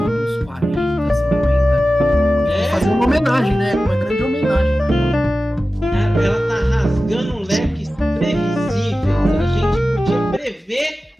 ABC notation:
X:1
M:3/4
L:1/8
Q:"Swing" 1/4=174
K:Bbmix
V:1 name="Alto saxophone"
B2 z2 F D | d6- | d4 G E- | E G2 A c =A- |
=A c2 d F D- | D2 z F2 B- | B4 z2 | z4 D E |
F D B, C D E | F A B G A G |]
V:2 name="Hollow-body jazz guitar"
z3 [F,A,D] z2 | z [F,A,D] z3 [D,CF=A]- | [D,CF=A]2 z2 [G,=B,F_A]2 | z3 [B,EG] z2 |
z [E,=A,C] z2 [E,A,C] z | z4 z [F,A,D] | z3 [F,A,D]3 | z [F,A,D] z3 [F,A,D]- |
[F,A,D]2 z3 [F,A,D] | z4 [F,A,D]2 |]
V:3 name="Upright bass" clef=bass
B,,2 F,,2 D,,2 | B,,,2 C,,2 B,,,2 | D,,2 F,,2 (3G,, F,, D,, | C,2 B,, z G,, z |
F,,2 D,,2 C,,2 | B,,,2 G,,,2 A,,,2 | B,,,2 C,,2 D,,2 | F,,2 E,,2 D,, z |
B,,,2 A,,,2 G,,,2 | F,,,2 C,,2 B,,, z |]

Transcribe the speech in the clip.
anos 40, 50. E é. fazer uma homenagem, né? Uma grande homenagem, na real. Ela tá rasgando leques Sim. previsíveis. A gente podia prever